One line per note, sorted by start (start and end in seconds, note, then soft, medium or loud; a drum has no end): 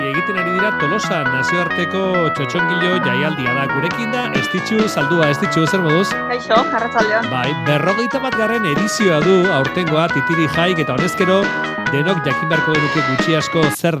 0.00 0.14 D#5 medium
0.14 0.35 B1 medium
0.14 0.37 C#5 medium
0.37 0.66 B1 loud
0.37 0.59 E5 medium
0.59 0.81 B4 medium
0.72 0.99 E2 medium
0.80 1.03 C#5 medium
1.03 1.13 E3 medium
1.03 1.25 E5 medium
1.26 1.54 E2 medium
1.26 1.48 B4 medium
1.49 1.70 C#5 medium
1.59 1.68 E2 medium
1.69 1.98 F#2 medium
1.69 2.14 D#5 medium
2.03 2.31 E2 medium
2.14 2.36 E5 medium
2.36 2.58 B2 medium
2.36 2.58 C#5 medium
2.58 2.86 E2 medium
2.58 2.80 B4 medium
2.81 3.02 D#5 medium
2.92 3.01 B2 medium
3.03 3.31 F#3 medium
3.03 3.25 B4 medium
3.25 3.46 G#4 medium
3.36 3.45 E2 medium
3.46 3.66 E2 medium
3.46 3.68 C#5 medium
3.69 3.89 D#2 medium
3.69 3.91 A#4 medium
3.91 4.19 D2 medium
3.91 4.35 F#4 medium
3.91 kick loud
3.91 closed hi-hat medium
4.13 closed hi-hat medium
4.24 4.42 D2 medium
4.35 4.58 D5 medium
4.35 snare loud
4.35 closed hi-hat medium
4.57 4.76 A1 medium
4.57 4.79 C#5 medium
4.57 closed hi-hat medium
4.79 5.07 A1 medium
4.79 5.01 E5 medium
4.79 snare loud
4.79 closed hi-hat medium
5.01 5.23 B4 medium
5.01 closed hi-hat medium
5.12 5.40 D2 medium
5.23 5.44 C#5 medium
5.23 kick loud
5.23 closed hi-hat medium
5.44 5.55 D3 medium
5.44 5.66 E5 medium
5.44 kick medium
5.44 closed hi-hat medium
5.67 5.95 D2 medium
5.67 5.89 B4 medium
5.67 kick medium
5.67 snare soft
5.67 closed hi-hat medium
5.89 6.11 C#5 medium
5.89 closed hi-hat medium
6.00 6.09 D2 medium
6.11 6.40 E2 medium
6.11 6.54 D#5 medium
6.11 kick loud
6.11 closed hi-hat medium
6.33 closed hi-hat medium
6.44 6.73 B1 medium
6.55 6.78 E5 medium
6.55 snare loud
6.55 closed hi-hat medium
6.78 7.00 E2 medium
6.78 7.00 C#5 medium
6.78 closed hi-hat medium
6.99 7.28 B1 medium
6.99 7.23 B4 medium
6.99 snare loud
6.99 closed hi-hat medium
7.22 7.43 D#5 medium
7.22 closed hi-hat medium
7.34 7.43 E2 medium
7.43 7.73 E3 medium
7.43 7.66 B4 medium
7.43 kick loud
7.43 snare soft
7.43 closed hi-hat medium
7.66 7.88 G#4 medium
7.66 closed hi-hat medium
7.78 7.97 B1 medium
7.88 8.11 C#5 medium
7.88 closed hi-hat medium
8.10 8.21 E2 medium
8.10 8.33 A#4 medium
8.10 closed hi-hat medium
8.32 8.61 E2 medium
8.32 8.77 F#4 loud
8.32 kick loud
8.32 closed hi-hat medium
8.54 closed hi-hat medium
8.68 8.86 E2 medium
8.76 8.99 D#5 medium
8.76 snare loud
8.76 closed hi-hat medium
8.98 9.19 B1 loud
8.98 9.22 C#5 medium
8.98 snare soft
8.98 closed hi-hat medium
9.21 9.51 B1 loud
9.21 9.43 E5 medium
9.21 snare loud
9.21 closed hi-hat medium
9.43 9.66 B4 medium
9.43 snare soft
9.43 closed hi-hat medium
9.57 9.84 E2 medium
9.65 9.88 C#5 medium
9.65 kick loud
9.65 closed hi-hat medium
9.87 9.97 E3 medium
9.87 10.10 E5 medium
9.87 kick medium
9.87 closed hi-hat medium
10.08 10.38 E2 medium
10.08 10.32 B4 medium
10.08 kick loud
10.08 closed hi-hat medium
10.31 10.55 C#5 medium
10.31 closed hi-hat medium
10.43 10.52 D#2 medium
10.53 10.83 E2 medium
10.53 10.99 D#5 medium
10.53 kick medium
10.53 closed hi-hat medium
10.76 closed hi-hat medium
10.87 11.16 D#2 medium
10.98 11.20 E5 medium
10.98 snare loud
10.98 closed hi-hat medium
11.20 11.44 G#2 medium
11.20 11.43 C#5 medium
11.20 closed hi-hat medium
11.42 11.72 D#2 medium
11.42 11.64 B4 medium
11.42 snare loud
11.42 closed hi-hat medium
11.64 11.86 D#5 medium
11.64 closed hi-hat medium
11.78 11.86 G#2 medium
11.86 12.16 E3 medium
11.86 12.09 B4 medium
11.86 kick loud
11.86 closed hi-hat medium
12.08 12.31 G#4 medium
12.08 closed hi-hat medium
12.23 12.40 D#2 medium
12.30 12.52 C#5 medium
12.30 closed hi-hat medium
12.53 12.64 F2 medium
12.53 12.74 B4 medium
12.53 snare soft
12.53 closed hi-hat medium
12.74 12.85 F#2 medium
12.74 12.97 C#5 loud
12.74 kick loud
12.74 crash loud
12.88 13.06 C#2 medium
12.97 13.18 E5 medium
12.97 snare soft
12.97 closed hi-hat medium
13.19 13.41 D#5 medium
13.19 snare loud
13.19 closed hi-hat loud
13.40 13.64 C#5 medium
13.40 kick medium
13.40 closed hi-hat medium
13.53 13.62 C#2 medium
13.62 13.75 G#4 medium
13.62 snare loud
13.62 closed hi-hat medium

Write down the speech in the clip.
egiten ari dira Tolosan nazioarteko txotxongilo jaialdia da. Gurekin da, estitxu, saldua, estitxu, zer moduz? Kaixo, arratzaldeon. Bai, berrogeita bat garren edizioa du aurtengoa titiri jaik eta honezkero denok jakin beharko genuke gutxi asko zer